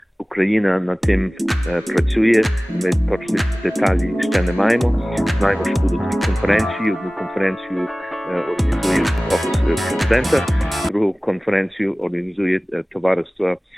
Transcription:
1.03 G#3 B3 C#4 E4 G#4 C#5 B5, kick, closed hi-hat
1.39 G#3 B3 C#4 E4, closed hi-hat
1.50 kick, clap, closed hi-hat
1.63 closed hi-hat
1.87 G#3 B3 C#4 F#4, closed hi-hat
1.98 kick, closed hi-hat
2.10 closed hi-hat
2.34 G#3 B3 C#4 G#4, closed hi-hat
2.44 kick, clap, closed hi-hat
2.57 closed hi-hat
2.68 F3 A3 D4 E4 F4 E5 D6
2.81 closed hi-hat
2.92 F3 A3 D4 E4, kick, closed hi-hat
3.28 F3 A3 D4 E4, closed hi-hat
3.39 kick, clap, closed hi-hat
3.52 closed hi-hat
3.63 B3 A4 C#6
3.75 A3 C#4 D4 F#4, closed hi-hat
3.86 kick, closed hi-hat
3.99 closed hi-hat
4.22 A3 C#4 D4 G#4, closed hi-hat
4.33 kick, clap, closed hi-hat
4.47 closed hi-hat
4.57 A3 C#4 D4 E4
4.70 closed hi-hat
4.80 G#3 B3 C#4 E4 G#4 B4 C#5 E5 B5, muted slap bass stroke, kick, closed hi-hat
4.93 A1
5.04 C#4 G#4 B4 E5
5.17 A1 G#3 B3 C#4 E4 G#4 B4 E5, closed hi-hat
5.28 C#4 G#4 E5, kick, clap, closed hi-hat
5.41 closed hi-hat
5.51 E2 C#4 G#4 B4 E5
5.65 G#3 B3 C#4 F#4, closed hi-hat
5.75 A1, kick, closed hi-hat
5.88 G#4 B4 E5, closed hi-hat
5.99 F#2 C#4 G#4 B4 E5
6.11 G#3 B3 C#4 G#4 B4 E5, muted slap bass stroke, closed hi-hat
6.23 A2 C#4 G#4 E5, kick, clap, closed hi-hat
6.36 closed hi-hat
6.46 D2 F3 A3 D4 E4 F4 A4 E5 D6
6.59 F2 F4 A4 E5, closed hi-hat
6.70 D4 F4 A4 E5
6.94 D4 F4 A4 E5
7.06 F4 A4 E5
7.17 D4 F4 A4 E5
7.41 D4 E4 A4 C#5
7.77 E4 A4 C#5
7.87 D4 E4 A4 C#5
8.00 E4 A4 C#5
8.11 D4 E4 A4 C#5
8.35 D4 E4 A4 C#5
8.47 E4 A4 C#5
8.58 G#3 B3 C#4 E4 G#4 C#5 B5, muted slap bass stroke, kick, closed hi-hat
8.72 A1, cross-stick, closed hi-hat
8.82 B3 E4 G#4 C#5, open hi-hat
8.95 A1 G#3 B3 C#4 E4 G#4 C#5, closed hi-hat
9.06 B3 E4 G#4 C#5, kick, clap, closed hi-hat
9.29 E2 B3 E4 G#4 C#5, open hi-hat
9.43 G#3 B3 C#4 F#4, closed hi-hat
9.54 A1, kick, closed hi-hat
9.66 E4 G#4 C#5
9.77 F#2, open hi-hat
9.90 G#3 B3 C#4 G#4, muted slap bass stroke, closed hi-hat
10.01 A2 B3 E4 G#4 C#5, kick, clap, closed hi-hat
10.13 E4 G#4 C#5, cross-stick, closed hi-hat
10.24 D2 F3 A3 D4 E4 F4 A4 E5 D6, open hi-hat
10.36 F2 A4 E5, cross-stick, closed hi-hat
10.47 F3 A3 D4 E4 F4 A4 E5, muted slap bass stroke, kick, closed hi-hat
10.61 D2, cross-stick, closed hi-hat
10.71 F4 A4 E5, open hi-hat
10.84 D2 F3 A3 D4 E4 E5, open hi-hat

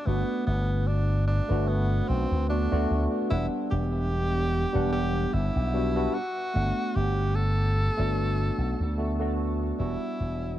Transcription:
0.05 G1 A3 B3 D4 F#4
0.46 G1 B3
0.87 D4
1.28 D4
1.49 G1 A3 D4 F#4 B4
1.68 B3
2.09 B1 C4
2.31 D2
2.49 A3 B3 D4 F#4
2.71 D2 A3 B3 D4 F#4
2.91 D2
3.29 E1 G3 B3 D4 E4 F#5
3.71 E1 G4
4.73 E1 G3 B3 D4 F#5
4.93 G4
5.33 G1 E4
5.56 B1
5.73 G3 B3 D4 F#4
5.95 G3 B3 D4 F#4
6.14 F#4
6.54 G1 A3 B3 D4 F#5
6.95 G1 G4
7.36 A4
7.97 G1 A3 B3 D4 F#4
8.58 B1
8.80 D2
8.97 A3 B3 D4 F#4
9.20 A3 B3 D4 F#4
9.78 E1 G3 B3 D4 E4 F#4
10.20 E1

